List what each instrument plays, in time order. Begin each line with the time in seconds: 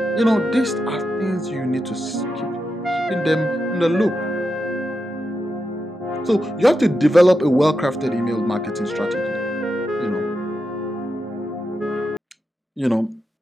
Already playing: analog polysynth G#3 C4 F4, clarinet C5
0.19 clarinet A#4
0.68 clarinet G#4
0.92 clarinet G#4
2.13 analog polysynth A#3 C#4 F4
2.85 clarinet F5
3.09 clarinet C5
3.58 clarinet C5
3.94 clarinet C#5
4.06 analog polysynth G#3 C4 F4, clarinet C5
6.00 analog polysynth G#3 C4 F4
7.93 analog polysynth G#3 C4 F4
8.18 clarinet F4
8.66 clarinet G#4
8.90 clarinet A#4
9.15 clarinet C5
9.63 clarinet A#4
9.87 clarinet G#4
10.11 clarinet G#4
10.35 clarinet F4
11.80 analog polysynth G#3 C#4 F4, clarinet G#4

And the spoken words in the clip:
You know, these are things you need to keep keeping them in the loop. So you have to develop a well-crafted email marketing strategy. You know, you know,